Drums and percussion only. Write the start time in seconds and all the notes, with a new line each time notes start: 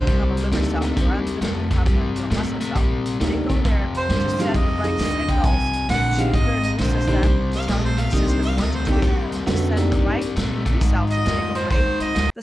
0.07 kick, closed hi-hat
0.37 snare, closed hi-hat
0.52 snare, closed hi-hat
0.82 snare, closed hi-hat
0.97 kick, closed hi-hat
1.26 closed hi-hat
1.42 snare, closed hi-hat
1.71 kick, snare, closed hi-hat
1.86 kick, closed hi-hat
2.16 closed hi-hat
2.31 snare, closed hi-hat
2.61 closed hi-hat
2.76 kick, snare, closed hi-hat
3.06 closed hi-hat
3.21 snare, closed hi-hat
3.50 kick, closed hi-hat
3.65 kick, closed hi-hat
3.94 closed hi-hat
4.10 snare, closed hi-hat
4.39 snare, closed hi-hat
4.54 kick, snare, closed hi-hat
4.84 closed hi-hat
4.99 snare, closed hi-hat
5.28 kick, closed hi-hat
5.44 kick, closed hi-hat
5.73 closed hi-hat
5.89 snare, closed hi-hat
6.18 closed hi-hat
6.34 kick, closed hi-hat
6.63 closed hi-hat
6.78 snare, closed hi-hat
7.07 kick, closed hi-hat
7.23 kick, closed hi-hat
7.53 snare, closed hi-hat
7.68 snare, closed hi-hat
7.98 closed hi-hat
8.13 kick, snare, closed hi-hat
8.42 closed hi-hat
8.58 snare, closed hi-hat
8.87 kick, closed hi-hat
9.02 kick, closed hi-hat
9.32 snare, closed hi-hat
9.47 snare, closed hi-hat
9.77 snare, closed hi-hat
9.92 kick, closed hi-hat
10.21 closed hi-hat
10.36 snare, closed hi-hat
10.66 kick, closed hi-hat
10.81 kick, closed hi-hat
11.10 closed hi-hat
11.26 snare, closed hi-hat
11.55 snare, closed hi-hat
11.70 kick, closed hi-hat
12.00 closed hi-hat
12.16 snare, closed hi-hat